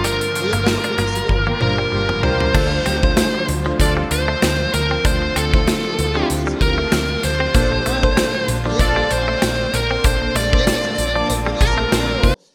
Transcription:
Already playing: picked electric bass G1, fm electric piano G2 G3 D4 F4 A#4, ambient pad D3 F3 G3 A#3 F4
0.04 clean electric guitar G3, lead electric guitar A#4, closed hi-hat
0.21 closed hi-hat
0.35 muted clean electric guitar stroke, closed hi-hat
0.53 picked electric bass G1, clean electric guitar A#3, closed hi-hat
0.67 muted clean electric guitar stroke, snare
0.84 clean electric guitar D4, closed hi-hat
0.98 picked electric bass G1, clean electric guitar A#3, closed hi-hat
1.15 closed hi-hat
1.29 picked electric bass G1, kick, high tom
1.46 clean electric guitar A#3, analog polysynth F4 G4 A#4, high tom
1.60 picked electric bass G1, fm electric piano G3 D4 F4 C5, lead electric guitar A#4, muted clean electric guitar stroke, mid tom
1.78 clean electric guitar G3
1.92 picked electric bass G1, analog polysynth F4 G4 A#4, muted clean electric guitar stroke
2.09 clean electric guitar F3, mid tom
2.22 picked electric bass C2, fm electric piano G3 D4 F4 A#4, clean electric guitar G3, analog polysynth F4 G4 A#4, lead electric guitar C5, floor tom
2.40 floor tom
2.54 picked electric bass D2, fm electric piano D3 A3 D4 F4 C5, ambient pad D3 F3 C4 F4, analog polysynth D4 F4 A4, clean electric guitar D4, kick, crash
2.72 muted clean electric guitar stroke
2.86 picked electric bass D2, clean electric guitar C4, analog polysynth C4 D#4 G4, closed hi-hat
3.02 fm electric piano A3 D4 F4 C5, kick
3.17 clean electric guitar A3, snare, closed hi-hat, tambourine
3.35 muted clean electric guitar stroke
3.48 picked electric bass D2, closed hi-hat
3.65 clean electric guitar F3, fm electric piano A3 D4 F4 C5
3.79 picked electric bass D2, analog polysynth D4 F4 A4, lead electric guitar D5, kick, closed hi-hat
3.97 clean electric guitar G3
4.11 picked electric bass D2, lead electric guitar C5, muted clean electric guitar stroke, closed hi-hat
4.28 clean electric guitar A3
4.42 picked electric bass D2, clean electric guitar C4, snare, closed hi-hat, tambourine
4.74 picked electric bass D2, lead electric guitar A#4, muted clean electric guitar stroke, closed hi-hat
4.91 clean electric guitar C4
5.04 picked electric bass D2, fm electric piano D3 A3 D4 F4 C5, ambient pad D4, clean electric guitar D4, lead electric guitar C5, kick, closed hi-hat
5.22 muted clean electric guitar stroke
5.36 picked electric bass D2, clean electric guitar C4, lead electric guitar A4, closed hi-hat
5.53 fm electric piano A3 D4 E4 C5, kick
5.60 fm electric piano F4
5.67 clean electric guitar A3, snare, closed hi-hat, tambourine
5.85 muted clean electric guitar stroke
5.99 picked electric bass D2, closed hi-hat
6.15 clean electric guitar F3, fm electric piano C4 D4 E4 G4
6.22 fm electric piano F4
6.30 picked electric bass D2, closed hi-hat
6.47 clean electric guitar G3
6.61 picked electric bass D2, lead electric guitar A#4, muted clean electric guitar stroke, kick, closed hi-hat
6.78 clean electric guitar A3
6.92 picked electric bass D2, clean electric guitar C4, snare, closed hi-hat, tambourine
7.23 picked electric bass D2, lead electric guitar C5, muted clean electric guitar stroke, closed hi-hat
7.40 clean electric guitar C4
7.54 picked electric bass A#1, fm electric piano A#2 A#3 D4 A4 C5, ambient pad A#3 C4, clean electric guitar A#3, analog polysynth D4 F4 A4, kick, closed hi-hat
7.72 muted clean electric guitar stroke
7.86 picked electric bass A#1, clean electric guitar A3, analog polysynth C4 D#4 G4, closed hi-hat
8.02 fm electric piano A#3 D4 A4 C5, kick
8.17 clean electric guitar G3, snare, closed hi-hat, tambourine
8.35 muted clean electric guitar stroke
8.48 picked electric bass A#1, closed hi-hat
8.65 clean electric guitar F3, fm electric piano A#3 D4 A4 D5
8.79 picked electric bass A#1, analog polysynth D4 F4 A4, lead electric guitar D5, kick, closed hi-hat
8.96 clean electric guitar G3
9.11 picked electric bass A#1, lead electric guitar C5, muted clean electric guitar stroke, closed hi-hat
9.28 clean electric guitar A3
9.42 picked electric bass A#1, clean electric guitar C4, snare, closed hi-hat, tambourine
9.74 picked electric bass A#1, lead electric guitar A#4, muted clean electric guitar stroke, closed hi-hat
9.91 clean electric guitar C4
10.04 picked electric bass A#1, fm electric piano A#2 A#3 D4 A4 C5, clean electric guitar A#3, lead electric guitar C5, kick, closed hi-hat
10.22 muted clean electric guitar stroke
10.35 picked electric bass A#1, clean electric guitar A3, lead electric guitar D5, closed hi-hat
10.53 fm electric piano A#3 D4 A4 C5, kick
10.67 clean electric guitar G3, snare, closed hi-hat, tambourine
10.85 muted clean electric guitar stroke
10.98 picked electric bass A#1, closed hi-hat
11.15 clean electric guitar F3, fm electric piano A#3 D4 D5 A5
11.30 picked electric bass A#1, closed hi-hat
11.46 clean electric guitar G3
11.61 picked electric bass A#1, lead electric guitar A#4, muted clean electric guitar stroke, kick, closed hi-hat
11.78 clean electric guitar A3
11.92 picked electric bass A#1, clean electric guitar C4, snare, closed hi-hat, tambourine
12.23 picked electric bass F1, fm electric piano A#3 D#4 F4 C5, lead electric guitar C5, muted clean electric guitar stroke, kick, open hi-hat

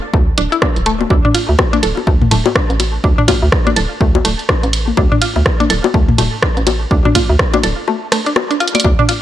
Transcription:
0.14 fm bass D2, synth arpeggio sound A3, kick, high bongo
0.38 fm bass D1, synth arpeggio sound D4, closed hi-hat
0.52 synth arpeggio sound E4, closed hi-hat
0.62 synth arpeggio sound D4, kick, cross-stick, high bongo
0.76 fm bass D1, closed hi-hat
0.86 synth arpeggio sound A3, closed hi-hat
1.01 high tom, high bongo
1.10 fm bass D2, synth arpeggio sound D4, kick, high bongo
1.25 synth arpeggio sound D4, mid tom
1.34 synth arpeggio sound F4, closed hi-hat, ride
1.49 fm bass D2
1.59 kick, cross-stick, high bongo
1.73 synth arpeggio sound D4, closed hi-hat, high tom
1.83 fm bass D1, synth arpeggio sound A4, closed hi-hat, ride
1.97 high bongo
2.07 fm bass D2, synth arpeggio sound A3, kick
2.22 mid tom, high tom
2.31 fm bass D1, synth arpeggio sound A3, closed hi-hat, mid tom, ride
2.46 high bongo
2.55 synth arpeggio sound D4, kick, cross-stick
2.70 fm bass A1, closed hi-hat
2.80 closed hi-hat, ride, high bongo
3.04 fm bass D2, synth arpeggio sound D4, kick
3.18 synth arpeggio sound D4, mid tom
3.28 synth arpeggio sound F4, kick, closed hi-hat, high tom, ride, high bongo
3.42 fm bass D2
3.52 kick, cross-stick
3.67 synth arpeggio sound D4, closed hi-hat, high tom, high bongo
3.76 fm bass D1, synth arpeggio sound A4, closed hi-hat, ride
4.01 fm bass D2, synth arpeggio sound A3, kick
4.15 high bongo
4.25 fm bass D1, synth arpeggio sound A3, closed hi-hat, ride
4.39 closed hi-hat
4.49 synth arpeggio sound D4, kick, cross-stick, high bongo
4.63 fm bass A1, closed hi-hat
4.73 closed hi-hat, ride
4.88 high tom
4.97 fm bass D2, synth arpeggio sound D4, kick, high bongo
5.12 synth arpeggio sound D4, mid tom
5.22 synth arpeggio sound F4, closed hi-hat, ride
5.36 fm bass D2, high bongo
5.46 kick, cross-stick
5.60 synth arpeggio sound D4, closed hi-hat, high tom
5.70 fm bass D1, synth arpeggio sound A4, closed hi-hat, ride
5.84 high bongo
5.94 fm bass D2, synth arpeggio sound A3, kick
6.09 mid tom, high tom
6.18 fm bass D1, synth arpeggio sound A3, closed hi-hat, mid tom, ride, high bongo
6.42 synth arpeggio sound D4, kick, cross-stick
6.57 fm bass A1, closed hi-hat
6.67 closed hi-hat, ride, high bongo
6.91 fm bass D2, synth arpeggio sound D4, kick
7.05 synth arpeggio sound D4, mid tom, high bongo
7.15 synth arpeggio sound F4, kick, closed hi-hat, high tom, ride
7.30 fm bass D2
7.39 kick, cross-stick
7.54 synth arpeggio sound D4, closed hi-hat, high tom, high bongo
7.63 fm bass D1, synth arpeggio sound A4, closed hi-hat, ride
7.88 synth arpeggio sound A3, high bongo
8.12 synth arpeggio sound A3, cross-stick, closed hi-hat, ride
8.26 synth arpeggio sound D4, closed hi-hat
8.36 cross-stick, high bongo
8.51 synth arpeggio sound D4, closed hi-hat
8.60 synth arpeggio sound F4, closed hi-hat
8.68 closed hi-hat
8.75 synth arpeggio sound D5, closed hi-hat, high tom, high bongo
8.80 closed hi-hat
8.85 fm bass D2, synth arpeggio sound D4, kick, high bongo
8.99 synth arpeggio sound D4, mid tom
9.09 synth arpeggio sound F4, closed hi-hat, ride

